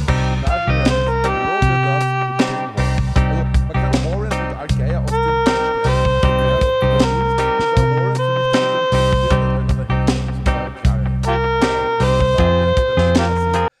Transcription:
0.08 C2 G3 C4 D#4 G4, kick, crash
0.47 F5, muted clean electric guitar stroke, muted fingered electric bass stroke, kick, closed hi-hat
0.67 C2 C4 D#4 G4 D#5
0.85 snare, closed hi-hat
0.90 C5
1.07 A#4, muted clean electric guitar stroke
1.24 G3 C4 D#4 G4, closed hi-hat
1.28 G4
1.44 muted fingered electric bass stroke, muted clean electric guitar stroke
1.62 C3, kick, closed hi-hat
1.83 muted clean electric guitar stroke
2.01 muted clean electric guitar stroke, closed hi-hat
2.21 muted clean electric guitar stroke
2.39 G3 C4 D#4 G4, snare, closed hi-hat
2.77 C2 G3 C4 D#4 G4, open hi-hat
2.98 muted clean electric guitar stroke, kick
3.16 C2 G3 C4 D#4 G4, kick, closed hi-hat
3.54 muted clean electric guitar stroke, kick, closed hi-hat
3.74 C2 C4 D#4 G4
3.92 muted clean electric guitar stroke, snare, closed hi-hat
4.13 muted clean electric guitar stroke
4.31 G3 C4 D#4 G4, closed hi-hat
4.52 muted clean electric guitar stroke
4.69 C2, kick, closed hi-hat
4.90 muted clean electric guitar stroke
5.08 muted clean electric guitar stroke, closed hi-hat
5.12 A#4
5.28 muted clean electric guitar stroke
5.46 G3 C4 D#4 G4, snare, closed hi-hat
5.84 C2 G3 C4 D#4 G4, open hi-hat
5.89 C5
6.05 muted clean electric guitar stroke, kick
6.23 C2 G3 C4 D#4 G4, kick, closed hi-hat
6.61 muted fingered electric bass stroke, muted clean electric guitar stroke, kick, closed hi-hat
6.82 C2 C4 D#4 G4
6.99 muted clean electric guitar stroke, snare, closed hi-hat
7.05 A#4
7.21 muted clean electric guitar stroke
7.38 G3 C4 D#4 G4, closed hi-hat
7.59 muted fingered electric bass stroke, muted clean electric guitar stroke, snare
7.77 C3, kick, closed hi-hat
7.98 muted clean electric guitar stroke
8.15 muted clean electric guitar stroke, closed hi-hat
8.20 C5
8.36 muted clean electric guitar stroke
8.53 G3 C4 D#4 G4, snare, closed hi-hat
8.92 C2 G3 C4 D#4 G4, open hi-hat
9.13 muted clean electric guitar stroke, kick
9.30 C2 G3 C4 D#4 G4, kick, closed hi-hat
9.69 muted clean electric guitar stroke, kick, closed hi-hat
9.89 C2 C4 D#4 G4
10.07 snare, closed hi-hat
10.28 muted clean electric guitar stroke
10.46 G3 C4 D#4 G4, kick, closed hi-hat
10.67 muted clean electric guitar stroke
10.85 C2, kick, closed hi-hat
11.06 muted clean electric guitar stroke
11.23 muted clean electric guitar stroke, closed hi-hat
11.27 F4 G4 A#4
11.44 muted clean electric guitar stroke
11.61 G3 C4 D#4 G4, snare, closed hi-hat
12.00 C2 G3 C4 D#4 G4 C5, open hi-hat
12.21 muted clean electric guitar stroke, kick
12.38 F2 F3 C4 F4 G#4, kick, closed hi-hat
12.77 muted fingered electric bass stroke, muted clean electric guitar stroke, kick, closed hi-hat
12.97 F2 C4 F4 G#4, snare
13.15 F4 G4 A#4, muted clean electric guitar stroke, snare, closed hi-hat
13.36 muted clean electric guitar stroke
13.54 F3 C4 F4 G#4, closed hi-hat

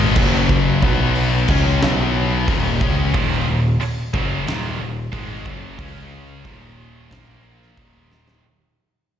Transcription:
Already playing: G#1 G#2 D#3 G#3
0.16 F#1 F#2 C#3 F#3, kick, crash
0.49 kick
0.82 B1 B2 F#3 B3, kick
1.15 open hi-hat
1.48 C#2 C#3 G#3 C#4, kick, crash
1.82 B1 B2 F#3 B3, snare
2.48 D#1 D#2 A#2 D#3, kick, open hi-hat
2.81 C#2 C#3 G#3 C#4, kick
3.13 D#1 D#2 A#2 D#3, kick, open hi-hat
3.48 D#1 D#2 A#2
3.81 muted picked electric bass stroke, muted distorted electric guitar stroke, open hi-hat
4.14 F#1 F#2 C#3 F#3, kick
4.46 D#1 D#2 A#2 D#3, snare, open hi-hat
4.79 D#1 D#2 A#2
5.12 G#1 G#2 D#3 G#3, kick, open hi-hat
5.46 F#1 F#2 C#3 F#3, kick
5.78 C#2 C#3 G#3 C#4, kick, open hi-hat
6.45 D#1 D#2 A#2 D#3, kick, open hi-hat
7.10 A#1 A#2 F3 A#3, kick, snare, open hi-hat
7.63 snare
7.77 D#1 D#2 A#2 D#3, kick, open hi-hat
8.12 snare
8.28 snare

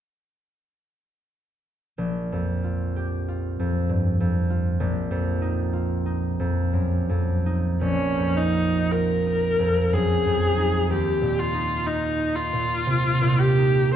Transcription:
1.98 A#1
2.32 F2
2.64 F4
2.96 G4
3.28 F4
3.59 F2
3.89 G2
4.20 F2
4.50 F4
4.80 A#1
5.11 F2
5.42 D#4
5.73 F4
6.06 D#4
6.40 F2
6.73 F#2
7.09 F2
7.46 D#4
7.81 A#1 C#4
8.18 F2
8.37 D#4
8.56 D#4
8.92 F4 A#4
9.26 D#4
9.59 F2
9.92 F#2 G#4
10.26 F2
10.58 D#4
10.90 D#2 G4
11.22 A#2
11.39 F4
11.54 D#4
11.86 D#4 F4
12.20 D#4
12.35 F4
12.53 A#2
12.87 C3
13.21 A#2
13.39 G4
13.58 D#4

